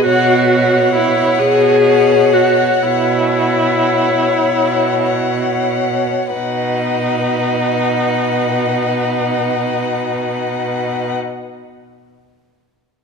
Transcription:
0.05 B2 F#4 C#5 F#5
0.50 C#5 F#5
0.95 E4
1.39 B2 G#4
1.85 C#5 F#5
2.33 F#4
2.83 B2 E4
3.33 C#5 F#5
4.43 B2
5.04 C#5 F#5
6.32 B2 D#4 B4 F#5

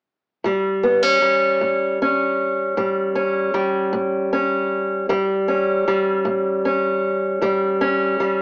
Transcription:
0.44 A2 G3
0.83 B3
1.03 C#4
1.22 G3
1.61 A2
2.02 C#4
2.77 A2 G3
3.15 C#4
3.54 G3
3.93 A2
4.33 C#4
5.09 A2 G3
5.48 C#4
5.88 G3
6.25 A2
6.65 C#4
7.41 A2 G3
7.81 C#4
8.20 G3

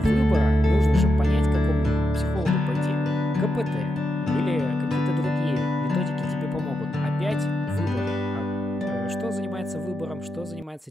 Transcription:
Already playing: F#3 D4
0.03 D2 D3 A4
0.34 E4
0.64 A4
0.94 F#3 E4
1.24 D4
1.54 E4
1.84 A2 D4
2.14 E4
2.45 D3 F#3 B3 D4 B4
2.75 D4
3.06 B4
3.34 F#3 D4
3.66 B3
3.96 D4
4.26 D3 B3
4.59 D4
4.91 D3 B4
5.24 D4
5.56 B4
5.89 F#3 D4
6.23 B3
6.59 D4
6.93 D3 B3
7.31 D4
7.67 G2
7.77 G3
7.87 B3
7.97 D4
8.07 B4
8.81 D5
8.87 G5

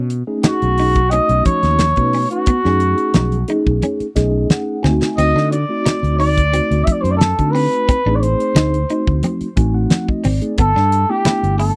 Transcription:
Already playing: B2 C#4
0.10 closed hi-hat
0.27 A3 C#4 D#4 G#4
0.43 D#4 F#4, snare, closed hi-hat, high conga
0.62 B1, closed hi-hat
0.78 D#4, open hi-hat
0.95 kick, closed hi-hat
1.11 A3 C#4 D#4 F#4 D#5, closed hi-hat, muted conga
1.29 B1, closed hi-hat
1.45 C#5, kick, closed hi-hat, muted conga, high conga
1.63 D#2, snare, closed hi-hat
1.79 snare, closed hi-hat, muted conga, high conga
1.96 B2 A3 C#4 D#4 B4, kick, closed hi-hat
2.13 C#4, open hi-hat
2.31 F#4, closed hi-hat
2.46 B3, kick, closed hi-hat, muted conga
2.64 F#2 A3 C#4 D#4 G#4, snare
2.80 closed hi-hat
2.98 closed hi-hat
3.14 B1 D#4, snare, closed hi-hat, high conga
3.32 closed hi-hat
3.48 A3 C#4 D#4 G#4, closed hi-hat
3.67 B1, kick
3.82 C#4, closed hi-hat, muted conga, high conga
4.00 muted fretless electric bass stroke, closed hi-hat
4.16 B1 A3 C#4 D#4 G#4 D#5, kick, snare, closed hi-hat, muted conga
4.50 F#5, snare, closed hi-hat, muted conga, high conga
4.83 D2 A3 C4 D#4 F#4 G#5, snare, low conga
5.02 snare
5.17 D2 C4 D#5, closed hi-hat, splash, muted conga
5.35 D3 D4, snare
5.51 D5, closed hi-hat
5.69 A3 C4 D#4 F#4
5.86 D#4, snare, closed hi-hat, high conga
6.03 D2, closed hi-hat
6.19 D#4 D5, open hi-hat
6.38 kick, closed hi-hat
6.52 A3 C4 D#4 F#4, closed hi-hat, muted conga
6.71 D2, closed hi-hat
6.84 E5, muted fretless electric bass stroke, kick, closed hi-hat, muted conga, high conga
6.92 D5
7.02 F#2 C5, closed hi-hat
7.11 D5
7.17 A4
7.21 snare, closed hi-hat, muted conga, high conga
7.39 D3 A3 C4 D#4 F#4, kick, closed hi-hat
7.51 C4 B4
7.55 open hi-hat
7.73 closed hi-hat
7.88 C4, kick, closed hi-hat, muted conga
8.06 A1 A3 C4 D4 D#4 G#4
8.15 D5
8.21 C5, closed hi-hat
8.40 closed hi-hat
8.55 D2 D#4, snare, closed hi-hat, high conga
8.74 closed hi-hat
8.90 A3 C4 D#4 F#4, closed hi-hat
9.07 D2, kick
9.23 C4, closed hi-hat, muted conga, high conga
9.41 muted fretless electric bass stroke, closed hi-hat
9.56 A1 A3 C4 D#4 F#4 G#5, kick, closed hi-hat, muted conga
9.74 F#5
9.90 F#5, snare, closed hi-hat, muted conga, high conga
10.08 D#5, kick
10.24 G#1 C4 D5, open hi-hat, low conga
10.41 A3 C4 D#4 G#4, closed hi-hat
10.58 G1 B3 A4, kick, closed hi-hat, muted conga
10.76 G2 D4, snare
10.92 closed hi-hat
11.09 A3 B3 D4 E4 G4
11.25 E4, snare, closed hi-hat, high conga
11.43 G1, closed hi-hat
11.59 E4 A4, open hi-hat

